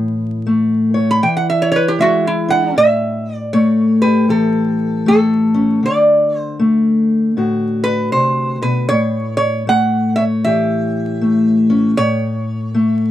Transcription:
Already playing: A2 E3
0.47 A3
0.94 C#5
1.11 B5
1.23 E3 G5
1.37 F#5
1.50 E5
1.62 C#5
1.72 C#5
1.76 B4
1.88 G4
1.99 G#3 F#4 E5
2.27 E4
2.48 D4 F#5
2.76 A2 E5
3.35 D5
3.53 A3 C#5
4.02 G4 B4
4.28 E3 G4 A4
5.06 A3 A4
5.54 C#4
5.83 D3 D5
6.38 C5
6.59 A3
7.37 A2 F#4
7.84 B4
8.12 C3 C5
8.62 B2 B4
8.89 A2 C#5
9.37 C#5
9.67 A3 F#5
10.16 C#5 E5
10.44 E3 G4 E5
11.21 A3
11.70 C#4
11.97 A2 C#5
12.74 A3

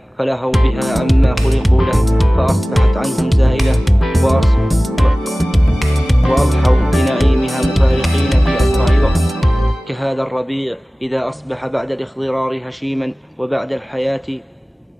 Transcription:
0.53 A1 G3 A3 C4 E4 G4 A4 C5, kick, closed hi-hat
0.80 muted clean electric guitar stroke, open hi-hat
0.95 muted clean electric guitar stroke, muted fingered electric bass stroke, closed hi-hat, high conga
1.09 A1, kick, closed hi-hat
1.23 low conga
1.36 A1, finger snap, muted clean electric guitar stroke, open hi-hat
1.50 muted clean electric guitar stroke, closed hi-hat
1.65 F#2, kick, closed hi-hat
1.78 G4 A4 C5, high conga
1.92 A1 G3 A3 C4 E4 A4, open hi-hat, low conga
2.07 closed hi-hat
2.19 G4 A4 B4, kick, closed hi-hat
2.35 E2
2.48 G2 G3 A3 C4 E4 A4, open hi-hat, high conga
2.63 closed hi-hat
2.75 A1 G3 A3 C4 E4 G4 A4 C5, kick, closed hi-hat
3.03 muted clean electric guitar stroke, open hi-hat
3.17 muted clean electric guitar stroke, muted fingered electric bass stroke, closed hi-hat, high conga
3.32 A1, kick, closed hi-hat
3.46 low conga
3.58 A1, finger snap, muted clean electric guitar stroke, open hi-hat
3.73 muted clean electric guitar stroke, closed hi-hat
3.87 G2, kick, closed hi-hat
4.01 G4 A4 B4, high conga
4.14 E2 G3 A3 C4 E4 A4, open hi-hat, low conga
4.29 E2, closed hi-hat
4.42 G4 A4 C5, kick, closed hi-hat
4.57 A2
4.70 A1 G3 A3 C4 E4 A4, open hi-hat, high conga
4.85 closed hi-hat
4.97 D2 F#3 A3 C4 D4 F#4 A4 C5 F#5 D6, kick, closed hi-hat
5.25 muted clean electric guitar stroke, open hi-hat
5.40 muted clean electric guitar stroke, muted fingered electric bass stroke, closed hi-hat, high conga
5.54 D2, kick, closed hi-hat
5.68 low conga
5.81 D2, finger snap, muted clean electric guitar stroke, open hi-hat
5.95 muted clean electric guitar stroke, closed hi-hat
6.09 B2, kick, closed hi-hat
6.23 D4 F#4 C5, high conga
6.37 D2 F#3 A3 C4 D4 A4, open hi-hat, low conga
6.52 closed hi-hat
6.64 D4 F#4 C5, kick, closed hi-hat
6.79 A1
6.92 E2 E3 G3 B3 D4 E4 G4 D5 G5 E6, open hi-hat, high conga
7.07 closed hi-hat
7.20 E2 E3 G3 B3 D4 G4 A4, kick, closed hi-hat
7.47 muted clean electric guitar stroke, open hi-hat
7.62 muted clean electric guitar stroke, muted fingered electric bass stroke, closed hi-hat, high conga
7.76 E2, kick, closed hi-hat
7.91 low conga
8.03 E2, finger snap, muted clean electric guitar stroke, open hi-hat
8.17 muted clean electric guitar stroke, closed hi-hat
8.32 D2, kick, closed hi-hat
8.45 E4 G4 D5, high conga
8.59 B1 E3 G3 B3 D4 G4, open hi-hat, low conga
8.74 B1, closed hi-hat
8.86 E4 G4 D5, kick, closed hi-hat
9.02 E1
9.15 E2 E3 G3 B3 D4 G4, open hi-hat, high conga
9.29 closed hi-hat
9.41 A1 E3 G3 A3 C4 G4 A4 C5 G5 C6, kick

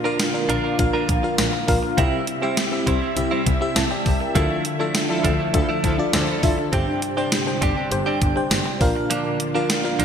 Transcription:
Already playing: A#2 D3 A#3 D4 F4 A#4 F5
0.04 D4 F4 A#4 F5
0.19 muted clean electric guitar stroke, snare, closed hi-hat, tambourine
0.34 D4 F4 A#4 F5, muted clean electric guitar stroke
0.49 A#1 D4 F4 A#4, closed hi-hat
0.64 D4 F4 A#4
0.79 A#1 D4 F4 A#4 F5, muted clean electric guitar stroke, kick, closed hi-hat
0.93 D4 F4 A#4
1.08 A#1, muted clean electric guitar stroke, kick, closed hi-hat
1.23 D4 F4 A#4 F5, muted clean electric guitar stroke
1.38 A#1, muted clean electric guitar stroke, snare, closed hi-hat, tambourine
1.53 muted clean electric guitar stroke
1.67 A#1 D4 F4 A#4 F5, kick, open hi-hat
1.83 muted clean electric guitar stroke
1.97 C2 C3 G3 C4 E4 G4 E5, kick, closed hi-hat
2.27 muted clean electric guitar stroke, closed hi-hat
2.42 G3 C4 E4 G4 E5
2.57 muted clean electric guitar stroke, snare, closed hi-hat, tambourine
2.72 C4 E4 G4 E5, muted clean electric guitar stroke
2.87 C2 G3 C4 E4, kick, closed hi-hat
3.02 G3 C4 E4
3.16 C2 C4 E4 G4 E5, muted clean electric guitar stroke, closed hi-hat
3.31 G3 C4 E4
3.46 C2, muted clean electric guitar stroke, kick, closed hi-hat
3.61 C4 E4 G4 E5, muted clean electric guitar stroke
3.76 C2 E5 A5, muted clean electric guitar stroke, snare, closed hi-hat, tambourine
3.91 D5 G5, muted clean electric guitar stroke
4.06 C2, kick, open hi-hat
4.20 A#4 E5, muted clean electric guitar stroke
4.35 D2 D3 F3 A3 D4 E4 F4 A4 E5, kick, closed hi-hat
4.65 muted clean electric guitar stroke, closed hi-hat
4.79 F3 A3 D4 E4 F4 A4 E5
4.94 muted clean electric guitar stroke, snare, closed hi-hat, tambourine
5.09 F3 D4 E4 F4 A4 E5, muted clean electric guitar stroke
5.24 D2 F3 A3 E4, kick, closed hi-hat
5.39 F3 A3 E4
5.53 D2 F3 D4 E4 F4 A4 E5, muted clean electric guitar stroke, kick, closed hi-hat
5.69 F3 A3 E4
5.83 D2 F3 A3 E4 A4, kick, closed hi-hat
5.98 D4 F4 A4 D5, muted clean electric guitar stroke
6.13 D2 F3 E4 A4, muted clean electric guitar stroke, snare, closed hi-hat, tambourine
6.28 muted clean electric guitar stroke
6.42 F1 D4 F4 A4 E5, kick, open hi-hat
6.58 muted clean electric guitar stroke
6.72 G1 G2 C3 G3 C4 D4 G4 C5 G5, kick, closed hi-hat
7.02 muted clean electric guitar stroke, closed hi-hat
7.17 C4 D4 G4 C5 G5
7.32 muted clean electric guitar stroke, snare, closed hi-hat, tambourine
7.47 D4 G4 C5 G5, muted clean electric guitar stroke
7.62 G1 C4 D4 G4, kick, closed hi-hat
7.76 C4 D4 G4
7.91 G1 D4 G4 C5 G5, muted clean electric guitar stroke, closed hi-hat
8.06 C4 D4 G4
8.21 G1, muted clean electric guitar stroke, kick, closed hi-hat
8.36 D4 G4 C5 G5, muted clean electric guitar stroke
8.51 G1, muted clean electric guitar stroke, snare, closed hi-hat, tambourine
8.66 muted clean electric guitar stroke
8.80 A#1 A#2 D3 A#3 D4 F4 A#4 F5, kick, open hi-hat
8.96 muted clean electric guitar stroke
9.10 F3 A#3 D4, closed hi-hat
9.40 muted clean electric guitar stroke, closed hi-hat
9.54 F3 A#3 D4 F4 A#4 F5
9.70 muted clean electric guitar stroke, snare, closed hi-hat, tambourine
9.84 D4 F4 A#4 F5, muted clean electric guitar stroke
9.99 A#1 F3 A#3 D4, closed hi-hat

